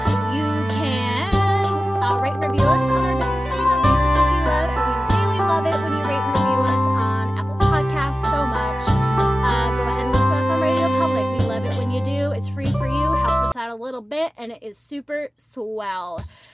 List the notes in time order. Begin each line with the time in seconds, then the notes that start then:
Already playing: B4 D5 E5
0.05 G2 A3 A4, riq, tombak dum
0.12 B4
0.21 A4
0.69 riq, tombak tek
0.86 tombak ka
1.01 riq, tombak ka
1.16 riq, tombak ka
1.32 G2 G3 G4, riq, tombak dum
1.40 G4
1.47 G4
1.56 G4
1.63 G4, riq, tombak tek
1.71 G4
1.80 G4
1.86 G4
1.95 G4, tombak tek
2.01 G4, tombak ka
2.09 G4, riq, tombak tek
2.19 tombak ka
2.26 tombak tek
2.35 tombak ka
2.43 tombak tek
2.50 tombak ka
2.56 C2 C4 C5, riq, tombak dum
2.68 C5
2.75 C5
2.82 C5
2.88 C5
2.96 C5
3.03 C5
3.20 B3 B4, riq, tombak tek
3.45 D5
3.51 C4 C5, riq, tombak ka
3.58 B4
3.65 C4 C5
3.77 E5
3.83 C2 D4 D5, riq, tombak dum
4.15 C5, riq, tombak tek
4.46 B3 B4
4.63 tombak ka
4.76 A4
5.07 G2 A3 A4, riq, tombak dum
5.39 G4
5.71 A3 A4, riq, tombak tek
6.03 B3 B4, riq, tombak ka
6.28 D4
6.33 G2 C4 C5, riq, tombak dum
6.67 riq, tombak tek
6.99 A4
7.16 tombak ka
7.60 C2 G3 G4, riq, tombak dum
8.08 G4
8.23 A3 A4, riq, tombak tek
8.55 B3 B4, riq, tombak ka
8.86 C2 A3 A4, riq, tombak dum
9.11 A4
9.17 G3 G4, riq, tombak tek
9.48 B3 B4
9.67 tombak ka
9.97 B4
10.13 G2 C4 C5, riq, tombak dum
10.77 riq, tombak tek
10.93 riq
11.08 riq
11.39 G2, riq, tombak dum
11.66 D5
11.71 riq, tombak tek
11.76 C5
11.85 B4
11.95 C5
12.18 riq, tombak ka
12.64 C2, riq, tombak dum
12.74 D5
12.80 C5
13.13 D5
13.28 E5, riq, tombak tek
13.44 riq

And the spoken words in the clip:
You can uh, rate and review us on our business page on Facebook, which we love, and we really love it when you rate and review us on Apple Podcasts so much. Uh, go ahead and listen to us on Radio Public. We love it when you do. It's free for you. It helps us out a little bit, and it is super swell.